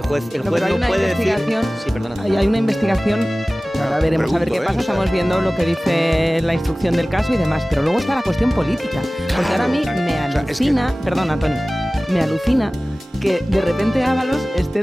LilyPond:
<<
  \new Staff \with { instrumentName = "Lead electric guitar" } { \time 4/4 \key bes \lydian \tempo 4 = 114 r4 c''8 e''4 d''16 d''8. r8 | r4 cis''8 e''4 d''16 cis''8. r8 | r4 c''8 e''4 d''16 d''8. r8 | r4 c''8 e''4 d''16 c''16 d''8 d''8~ |
d''8 c''4 d''4 f''4 r8 | r4 e''8 f''8 g''8 d''16 cis''8. r8 | r4 c''8 d''4 c''16 c''8. r8 | }
  \new Staff \with { instrumentName = "Flute" } { \time 4/4 \key bes \lydian r4 a'8 c''4 bes'16 bes'8. r8 | r4 a'8 cis''4 bes'16 a'8. r8 | r4 a'8 c''4 bes'16 bes'8. r8 | r4 a'8 c''4 bes'16 a'16 bes'8 bes'8~ |
bes'8 a'4 bes'4 d''4 r8 | r4 cis''8 d''8 e''8 bes'16 a'8. r8 | r4 a'8 a'4 a'16 a'8. r8 | }
  \new Staff \with { instrumentName = "Grand piano" } { \time 4/4 \key bes \lydian <e a d' g' c''>4~ <e a d' g' c''>16 r16 <e a d' g' a'>8 <e a d' g' d''>4 <e a d' g' c''>8 <g bes cis' e' a'>8~ | <g bes cis' e' a'>16 <g bes cis' e' bes'>16 <g bes cis' e' bes'>8. <g bes cis' e' g'>4.~ <g bes cis' e' g'>16 r8 <d g c' f' a'>8~ | <d g c' f' a'>4~ <d g c' f' a'>16 r16 <d g c' f' a'>8 <d g c' f' c''>4 <d g c' f' a'>8 <d g c' f' a'>8~ | <d g c' f' a'>16 <d g c' f' bes'>16 <d g c' f' a'>8. <d g c' f' a'>4.~ <d g c' f' a'>16 r4 |
<d g c' f' a'>4~ <d g c' f' a'>16 r16 <d g c' f' a'>8 <d g c' f' a'>4 <d g c' f' g'>8 <g bes cis' e' a'>8~ | <g bes cis' e' a'>16 <g bes cis' e' a'>16 <g bes cis' e' bes'>8. <g bes cis' e' bes'>4.~ <g bes cis' e' bes'>16 r8 <d g c' f' a'>8~ | <d g c' f' a'>4~ <d g c' f' a'>16 r16 <d g c' f' a'>8 <d g c' f' c''>4 <d g c' f' a'>8 <d g c' f' a'>8 | }
  \new Staff \with { instrumentName = "Fretless electric bass" } { \clef bass \time 4/4 \key bes \lydian bes,8 r16 a,16 r16 f,16 r16 f,8. d16 r16 bes,16 r16 a,16 r16 | g,8 r16 cis8 a,8 a,8. a,16 r16 a,16 r16 d,8 | d,8 r16 c,16 r16 a,,16 r16 a,,8. f,16 r16 d16 r16 g,,16 r16 | f,,8 r16 bes,,8 g,,8 g,,8. g,,16 r16 g,16 r16 a,,8 |
bes,,8 r16 a,,16 r16 f,16 r16 f,8. d,16 r16 bes,,16 r16 a,,16 r16 | g,,8 r16 cis,8 a,,8 a,,8. a,,16 r16 a,16 r16 d,8 | d,8 r16 c,16 r16 a,,16 r16 a,,8. f,16 r16 d,16 r16 g,,16 r16 | }
  \new DrumStaff \with { instrumentName = "Drums" } \drummode { \time 4/4 <bd cymr>8 <hhp cymr>16 <cymr sn>16 <cymr sn>8 <hhp bd cymr>16 cymr16 cymr8 <hhp cymr sn>16 <cymr sn>16 <cymr sn>8 <hhp bd cymr sn>16 cymr16 | cymr8 <hhp bd cymr>16 cymr16 <cymr sn>8 <hhp bd cymr>16 cymr16 cymr8 <hhp bd cymr>16 cymr16 <cymr sn>8 <hhp bd cymr>8 | cymr8 <hhp cymr>16 <cymr sn>16 <cymr sn>8 <hhp bd cymr>16 cymr16 cymr8 <hhp cymr>16 cymr16 <cymr sn>8 <hhp bd cymr sn>16 cymr16 | cymr8 <hhp bd cymr>16 <cymr sn>16 <cymr sn>8 <hhp bd cymr>16 <cymr sn>16 cymr8 <hhp bd cymr sn>16 cymr16 <cymr sn>8 <hhp cymr>16 bd16 |
<bd cymr>8 <hhp cymr>16 <cymr sn>16 <cymr sn>8 <hhp bd cymr>16 cymr16 cymr8 <hhp cymr>16 cymr16 <cymr sn>8 <hhp bd cymr sn>16 cymr16 | cymr8 <hhp bd cymr>16 cymr16 <cymr sn>8 <hhp bd cymr>16 <cymr sn>16 cymr8 <hhp bd cymr sn>16 <cymr sn>16 <cymr sn>8 <hhp bd cymr>8 | cymr8 <hhp cymr>16 <cymr sn>16 <cymr sn>8 <hhp bd cymr>16 <cymr sn>16 cymr8 <hhp cymr>16 <cymr sn>16 <cymr sn>8 <hhp bd cymr>16 cymr16 | }
>>